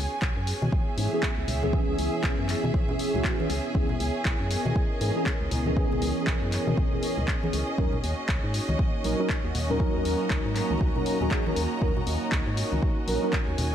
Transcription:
Already playing: B3 C#4 E4 F#4 G#4 C#5 G#5
0.22 B1, kick, clap
0.37 F#2
0.47 open hi-hat
0.62 B2, high conga
0.72 kick
0.82 E5
0.97 G#2 E3 B3 C#4 G#4, open hi-hat
1.12 E3 B3 C#4 G#4
1.23 kick, clap
1.38 C#2
1.48 C#2, open hi-hat, low conga
1.62 E3 B3 C#4 G#4, high conga, low conga
1.72 E3 B3 C#4 G#4, kick
1.88 C#2
1.98 C#2, open hi-hat
2.24 B1, kick, clap
2.39 F#2
2.49 clap, open hi-hat
2.64 B2, high conga
2.74 B1, kick
2.88 E3 B3 C#4 G#4, low conga
2.99 open hi-hat
3.14 C#2 E3 B3 C#4 F#4, low conga
3.25 kick, clap
3.39 E3 B3 C#4 G#4, high conga
3.50 C#2, open hi-hat
3.74 C#2 E3 B3 C#4 G#4 A#4, kick
3.89 low conga
4.00 C#2, open hi-hat
4.25 B1, kick, clap
4.40 F#2
4.44 D#5
4.51 open hi-hat
4.65 B2, high conga
4.76 kick
5.00 G#2 E3 B3 C#4 G#4, open hi-hat
5.15 E3 B3 C#4 G#4
5.26 kick, clap
5.41 C#2
5.51 C#2, open hi-hat, low conga
5.66 E3 B3 C#4 G#4, high conga, low conga
5.76 E3 B3 C#4 G#4, kick
5.91 C#2, high conga, low conga
6.02 C#2, open hi-hat
6.27 B1, kick, clap
6.42 F#2
6.52 clap, open hi-hat
6.67 B2, high conga
6.77 B1, kick
6.92 E3 B3 C#4 G#4, low conga
7.03 open hi-hat
7.18 C#2, low conga
7.28 kick, clap
7.42 E3 B3 C#4 G#4, high conga
7.53 C#2, open hi-hat
7.78 D#2 F#3 A#3 C#4 D#4 F#4 A#4, kick
7.92 low conga
8.00 D#2 F#4, open hi-hat
8.29 C#2, kick, clap
8.44 G#2
8.54 open hi-hat
8.69 C#2, high conga
8.79 kick
9.04 A#1 F#3 C#4 D#4 A#4, open hi-hat
9.19 F#3 C#4 D#4 A#4
9.30 kick, clap
9.44 D#2
9.55 D#2, open hi-hat, low conga
9.69 F#3 C#4 D#4 A#4 A#5, high conga, low conga
9.79 F#3 C#4 D#4 A#4, kick
9.95 D#2
10.05 D#2, open hi-hat
10.30 C#2, kick, clap
10.45 G#2
10.56 clap, open hi-hat
10.70 C#2, high conga
10.81 C#2, kick
10.95 F#3 C#4 D#4 A#4, low conga
11.06 open hi-hat
11.20 D#2 F#3 C#4 D#4 G#4, low conga
11.31 kick, clap
11.46 F#3 C#4 D#4 A#4, high conga
11.56 D#2, open hi-hat
11.81 D#2 F#3 C#4 D#4 A#4, kick
11.97 low conga
12.07 D#2, open hi-hat
12.32 C#2, kick, clap
12.47 G#2
12.57 open hi-hat
12.72 C#2, high conga
12.82 kick
13.07 A#1 F#3 C#4 D#4 A#4, open hi-hat
13.22 F#3 C#4 D#4 A#4
13.28 G#5
13.33 kick, clap
13.48 D#2
13.58 D#2, open hi-hat, low conga

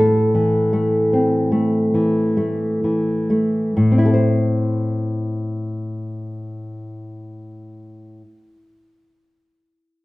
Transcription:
Already playing: A2 A4
0.35 E3
0.73 A3
1.13 C4
1.52 A3
1.94 E3
2.37 A3
2.84 E3
3.30 A3
3.77 A2
3.91 C4
3.98 E4
4.05 A4
4.14 C5

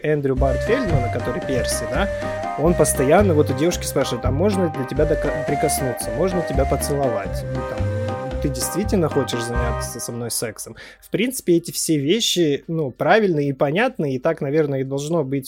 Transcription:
0.37 C2 D5, davul low
0.52 davul high
0.66 G3 C4 D#4 G4 D#5, davul high
0.78 davul high
0.89 G2 F5, davul high
1.05 davul high
1.19 G3 C4 D#4 G4 D#5, davul high
1.42 C2 D5, davul high
1.57 davul high
1.72 G3 C4 D#4 G4 D#5, davul high
1.84 davul high
1.94 G2 D5, davul low
2.08 davul high
2.21 G3 C4 D#4 G4 D#5, davul high
2.43 G3 C4 D#4 G4 F5, davul high
2.65 C2 D#5, davul low
2.81 davul high
2.95 G3 C4 D#4 G4 D5, davul high
3.07 davul high
3.18 G2 C5, davul high
3.34 davul high
3.48 G3 C4 D#4 G4, davul high
3.72 C2, davul high
3.87 davul high
4.01 G3 C4 D#4 G4, davul high
4.13 davul high
4.25 G2, davul low
4.39 davul high
4.51 G3 C4 D#4 G4, davul high
4.74 G3 C4 D#4 G4, davul high
4.95 G1 D5, davul low
5.10 davul high
5.25 G3 B3 D4 G4 D#5, davul high
5.37 davul high
5.48 D2 F5, davul high
5.63 davul high
5.78 G3 B3 D4 G4 D#5, davul high
6.01 G1 D5, davul high
6.16 davul high
6.31 G3 B3 D4 G4 D#5, davul high
6.43 davul high
6.54 D2 F5, davul low
6.68 davul high
6.80 G3 B3 D4 G4 D#5, davul high
7.02 G3 B3 D4 G4 D5, davul high
7.24 C2 C5, davul low
7.34 D5
7.40 C5
7.54 G3 C4 D#4 G4, davul high
7.67 davul high
7.78 G2, davul high
7.93 davul high
8.07 G3 C4 D#4 G4, davul high
8.20 davul high
8.31 C2, davul high, davul low
8.47 davul high
8.60 G3 C4 D#4 G4, davul high
8.72 davul high
8.84 G2, davul low
8.98 davul high
9.09 G3 C4 D#4 G4, davul high
9.22 davul high
9.31 G3 C4 D#4 G4, davul high
9.44 davul high
9.52 C2 G3 C4 D#4 G4 D#5, davul low

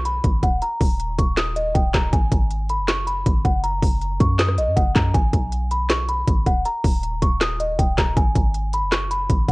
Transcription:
Already playing: B1
0.05 B5, closed hi-hat
0.24 G#1, kick, closed hi-hat
0.43 D#1 F#5, kick, closed hi-hat
0.62 A#5, closed hi-hat
0.81 D#1, kick, open hi-hat
0.99 closed hi-hat
1.18 D#1 C#6, kick, closed hi-hat
1.37 D#6, snare, clap, closed hi-hat
1.56 D#5, closed hi-hat
1.75 D#1 G5, kick, closed hi-hat
1.94 D#1 A#5, kick, snare, clap, closed hi-hat
2.13 G#1 G#5, kick, closed hi-hat
2.32 G#1, kick, closed hi-hat
2.51 closed hi-hat
2.69 B5, closed hi-hat
2.79 F#1
2.88 C#6, snare, clap, closed hi-hat
3.07 B5, closed hi-hat
3.26 G#1, kick, closed hi-hat
3.45 F#1 F#5, kick, closed hi-hat
3.64 A#5, closed hi-hat
3.82 F#1, kick, open hi-hat
4.01 closed hi-hat
4.20 F#2 C#6, kick, closed hi-hat
4.39 D#6, snare, clap, closed hi-hat
4.48 cross-stick
4.58 A#1 D#5, closed hi-hat
4.67 F#2
4.76 F#1 F#5, kick, closed hi-hat
4.96 F#2 A#5, kick, snare, clap, closed hi-hat
5.14 G#1 G#5, kick, closed hi-hat
5.33 B1, kick, closed hi-hat
5.52 closed hi-hat
5.71 B5, closed hi-hat
5.90 C#6, snare, clap, closed hi-hat
6.09 B5, closed hi-hat
6.28 G#1, kick, closed hi-hat
6.47 D#1 F#5, kick, closed hi-hat
6.66 A#5, closed hi-hat
6.84 D#1, kick, open hi-hat
7.03 closed hi-hat
7.22 D#1 C#6, kick, closed hi-hat
7.41 D#6, snare, clap, closed hi-hat
7.60 D#5, closed hi-hat
7.78 D#1 G5, kick, closed hi-hat
7.98 D#1 A#5, kick, snare, clap, closed hi-hat
8.17 G#1 G#5, kick, closed hi-hat
8.35 G#1, kick, closed hi-hat
8.54 closed hi-hat
8.73 B5, closed hi-hat
8.83 F#1
8.92 C#6, snare, clap, closed hi-hat
9.11 B5, closed hi-hat
9.30 G#1, kick, closed hi-hat

